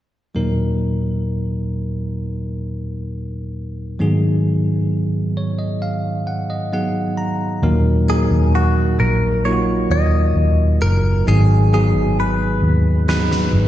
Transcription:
0.35 tine electric piano D#2 A#2 F#3 A#3 D#4 A#4
3.99 tine electric piano G#2 D#3 F#3 B3 D#4 G#4
5.37 tine electric piano C#5
5.59 tine electric piano D#5
5.82 tine electric piano F5
6.27 tine electric piano F#5
6.50 tine electric piano D#5
6.73 tine electric piano F#3 B3 D#4 G#4 F#5
7.17 tine electric piano A#5
7.62 fingered electric bass D#2, tine electric piano A#2 F#3 A#3 D#4 A#4
8.09 tine electric piano F#3 A#3 D#4 A#4, clean electric guitar G#4
8.31 fingered electric bass D#2
8.55 clean electric guitar F#4
8.99 fingered electric bass A#1, clean electric guitar A#4
9.45 tine electric piano F#3 A#3 D#4 F4, clean electric guitar C#5
9.53 tine electric piano F#4
9.90 fingered electric bass D#2, clean electric guitar D#5
10.36 fingered electric bass D#2
10.82 fingered electric bass F#1, clean electric guitar A#4
11.27 fingered electric bass G#1, tine electric piano G#2 D#3 F#3 B3 D#4 G#4, clean electric guitar G#4
11.73 tine electric piano F#3 B3 D#4 G#4, clean electric guitar G#4
11.94 fingered electric bass G#1
12.20 clean electric guitar B4
12.62 fingered electric bass D#2
13.08 tine electric piano F#3 B3 D#4 G#4, clean electric guitar B4, snare
13.32 snare
13.53 fingered electric bass G#1

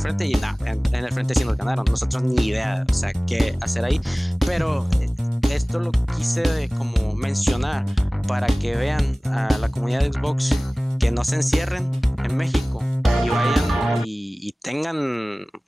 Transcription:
0.09 fingered electric bass G2, closed hi-hat
0.24 closed hi-hat
0.34 fingered electric bass G1, kick, snare, tambourine
0.47 closed hi-hat
0.59 fingered electric bass C2, open hi-hat
0.73 closed hi-hat
0.85 kick, closed hi-hat
1.00 closed hi-hat
1.11 fingered electric bass C3, closed hi-hat
1.24 closed hi-hat
1.36 fingered electric bass C2, kick, snare, tambourine
1.50 kick
1.61 fingered electric bass C3, closed hi-hat
1.76 closed hi-hat
1.87 fingered electric bass C2, kick, closed hi-hat
2.01 fingered electric bass C2
2.12 fingered electric bass C3, closed hi-hat
2.27 closed hi-hat
2.38 fingered electric bass C2, kick, snare, tambourine
2.63 fingered electric bass C3, open hi-hat
2.77 closed hi-hat
2.88 fingered electric bass F1, kick, closed hi-hat
3.14 fingered electric bass F2, closed hi-hat
3.28 closed hi-hat
3.40 fingered electric bass F1, kick, snare, tambourine
3.54 closed hi-hat
3.66 fingered electric bass F2, closed hi-hat
3.80 closed hi-hat
3.90 fingered electric bass F1, kick, closed hi-hat
4.05 fingered electric bass F1, closed hi-hat
4.17 fingered electric bass F2, closed hi-hat
4.31 closed hi-hat
4.41 fingered electric bass F1, kick, snare, tambourine
4.66 fingered electric bass F2, open hi-hat
4.80 closed hi-hat
4.92 fingered electric bass A#1, kick, closed hi-hat
5.07 closed hi-hat
5.18 fingered electric bass A#2, closed hi-hat
5.32 closed hi-hat
5.43 fingered electric bass A#1, kick, snare, tambourine
5.57 kick, closed hi-hat
5.68 fingered electric bass A#2, closed hi-hat
5.83 closed hi-hat
5.94 fingered electric bass A#1, kick, closed hi-hat
6.08 fingered electric bass A#1, closed hi-hat
6.19 fingered electric bass A#2, closed hi-hat
6.34 closed hi-hat
6.45 fingered electric bass A#1, kick, snare, tambourine
6.70 fingered electric bass A#2, open hi-hat
6.84 closed hi-hat
6.96 fingered electric bass G1, kick, closed hi-hat
7.22 fingered electric bass G2, closed hi-hat
7.35 closed hi-hat
7.47 fingered electric bass G1, kick, snare, tambourine
7.61 kick
7.72 fingered electric bass G2, closed hi-hat
7.86 snare, closed hi-hat
7.97 fingered electric bass G1, kick, closed hi-hat
8.12 fingered electric bass G1
8.23 fingered electric bass G2, closed hi-hat
8.39 closed hi-hat
8.48 fingered electric bass G1, kick, snare, tambourine
8.61 closed hi-hat
8.73 fingered electric bass C2, open hi-hat
8.87 closed hi-hat
8.99 kick, closed hi-hat
9.13 closed hi-hat
9.24 fingered electric bass C3, closed hi-hat
9.38 closed hi-hat
9.50 fingered electric bass C2, kick, snare, tambourine
9.64 kick, closed hi-hat
9.75 fingered electric bass C3, closed hi-hat
9.89 snare, closed hi-hat
10.00 fingered electric bass C2, kick, closed hi-hat
10.14 fingered electric bass C2
10.26 fingered electric bass C3, closed hi-hat
10.41 closed hi-hat
10.51 fingered electric bass C2, kick, snare, tambourine
10.76 fingered electric bass C3, open hi-hat
10.90 closed hi-hat
11.02 fingered electric bass C2, kick, closed hi-hat
11.27 fingered electric bass C3, closed hi-hat
11.41 closed hi-hat
11.53 fingered electric bass C2, kick, snare, tambourine
11.66 closed hi-hat
11.78 fingered electric bass C3, closed hi-hat
11.92 snare, closed hi-hat
12.03 fingered electric bass C2, kick, closed hi-hat
12.17 fingered electric bass C2, closed hi-hat
12.29 fingered electric bass C3, closed hi-hat
12.44 closed hi-hat
12.54 fingered electric bass C2, kick, snare, tambourine
12.67 closed hi-hat
12.79 fingered electric bass C3, open hi-hat
12.93 closed hi-hat
13.05 fingered electric bass A#1, tonewheel organ D3 G#3 A#3 F4, clean electric guitar A#3 F4 G#4 D5, kick, crash
13.18 muted clean electric guitar stroke
13.30 fingered electric bass A#2, clean electric guitar A#3 F4 G#4 D5, closed hi-hat
13.43 clean electric guitar A#3 F4 G#4 D5, closed hi-hat
13.56 fingered electric bass F2, muted clean electric guitar stroke, kick, snare, tambourine
13.69 clean electric guitar A#3 F4 G#4 D5, kick
13.81 fingered electric bass A#2, clean electric guitar A#3 F4 G#4 D5, closed hi-hat
13.95 muted clean electric guitar stroke, snare, closed hi-hat

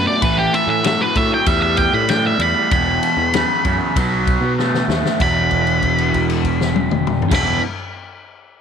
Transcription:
Already playing: overdriven electric guitar B2 A3
0.07 lead electric guitar D5
0.21 picked electric bass A1, overdriven electric guitar A2 E3, lead electric guitar B4, kick, ride
0.39 lead electric guitar G4
0.54 lead electric guitar E5, ride
0.67 picked electric bass A2, lead electric guitar E5
0.83 overdriven electric guitar A2 F#3, snare, ride
0.87 lead electric guitar E5
1.01 lead electric guitar B4
1.15 overdriven electric guitar A2 F#3, picked electric bass A2, lead electric guitar E5, kick, ride
1.34 lead electric guitar G5
1.46 picked electric bass E2, overdriven electric guitar A2 G3, lead electric guitar E5, kick, ride
1.62 lead electric guitar E5
1.77 lead electric guitar G5, kick, ride
1.93 picked electric bass A2, lead electric guitar B5
2.08 overdriven electric guitar A2 G3, lead electric guitar G5, snare, ride
2.27 lead electric guitar E5
2.39 picked electric bass E2, overdriven electric guitar A2 G3, lead electric guitar B5, ride
2.71 picked electric bass E1, overdriven electric guitar E2 B2, lead electric guitar B5, kick, ride
3.03 ride
3.17 picked electric bass E2
3.33 overdriven electric guitar E2 C#3, snare, ride
3.64 overdriven electric guitar E2 C#3, picked electric bass F#2, kick, ride
3.96 picked electric bass B1, overdriven electric guitar B2 F#3, kick, ride
4.27 kick, ride
4.41 picked electric bass B2
4.58 overdriven electric guitar B2 A3, snare
4.74 snare
4.88 picked electric bass D#2, overdriven electric guitar B2 A3, snare
5.05 snare
5.18 picked electric bass E1, overdriven electric guitar E2 B2 E3, lead electric guitar B5, kick, crash
5.51 kick, crash
5.67 crash
5.82 kick, crash
5.98 crash
6.14 kick, crash
6.30 crash
6.44 kick, crash
6.61 snare
6.76 high tom
6.91 mid tom
7.07 mid tom
7.22 floor tom
7.29 picked electric bass E1, overdriven electric guitar E2 B2, kick, snare, crash
7.33 overdriven electric guitar E3, lead electric guitar B5

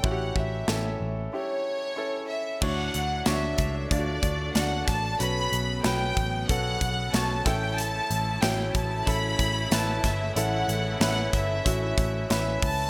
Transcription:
Already playing: upright piano C#4 E4 A4
0.03 picked electric bass A1, upright piano C#4 E4 F#4, violin section F#5, kick
0.11 upright piano G4
0.36 picked electric bass A1, violin section E5, kick
0.68 picked electric bass A1, upright piano C#4 E4 A4, snare
1.01 picked electric bass A1
1.33 upright piano C#4 E4 G4, violin section C#5
1.96 upright piano C#4 E4 A4
2.31 violin section E5
2.61 picked electric bass D2, upright piano A2 D4 F#4 C#5, string section A3 D4 A4, violin section F#5, kick, crash
2.94 picked electric bass D2, closed hi-hat
3.26 picked electric bass D2, upright piano D4 F#4 C#5, violin section E5, snare, closed hi-hat
3.58 picked electric bass C#2, kick, closed hi-hat
3.91 picked electric bass D2, upright piano D4 F4 D5, violin section D5, kick, closed hi-hat
3.98 upright piano F#4
4.23 picked electric bass D2, kick, closed hi-hat
4.55 picked electric bass D2, upright piano D4 F#4 D5, violin section F#5, snare, closed hi-hat
4.88 picked electric bass A1, violin section A5, kick, snare, closed hi-hat
5.19 picked electric bass B1, string section C#3 F#3 B3, upright piano C#4 F#4 B4, violin section B5, closed hi-hat
5.52 picked electric bass B1, closed hi-hat
5.83 picked electric bass B1, upright piano F#3 C#4 B4, violin section G5, snare, closed hi-hat
6.17 picked electric bass A1, kick, closed hi-hat
6.48 picked electric bass B1, upright piano C#4 F#4 A4, violin section F#5, kick, closed hi-hat
6.81 picked electric bass B1, kick, closed hi-hat
7.13 picked electric bass B1, upright piano C#4 F#4 C#5, violin section A5, snare, closed hi-hat
7.45 picked electric bass A1, string section E3 A3 E4, upright piano C#4 E4 A4, violin section G5, kick, snare, closed hi-hat
7.78 violin section A5, closed hi-hat
8.11 picked electric bass A1, closed hi-hat
8.42 picked electric bass A1, upright piano F#3 C#4 E4, violin section G5, snare, closed hi-hat
8.75 picked electric bass A1, violin section A5, kick, closed hi-hat
9.06 picked electric bass A1, upright piano C#4 E4 A4, violin section B5, kick, closed hi-hat
9.39 picked electric bass A1, kick, closed hi-hat
9.71 picked electric bass A1, upright piano C#4 E4 B4, violin section A5, snare, closed hi-hat
10.04 picked electric bass G1, violin section E5, kick, snare, closed hi-hat
10.36 picked electric bass A1, upright piano C#4 E4 A4, violin section F#5, closed hi-hat
10.68 picked electric bass A1, closed hi-hat
11.00 picked electric bass A1, upright piano C#4 E4 B4, violin section F#5, snare, closed hi-hat
11.33 picked electric bass G1, violin section E5, kick, closed hi-hat
11.65 picked electric bass A1, upright piano C#4 E4 F#4, kick, closed hi-hat
11.98 picked electric bass A1, kick, closed hi-hat
12.30 picked electric bass A1, upright piano C#4 E4 B4, violin section E5, snare, closed hi-hat
12.62 picked electric bass C#2, violin section A5, kick, open hi-hat

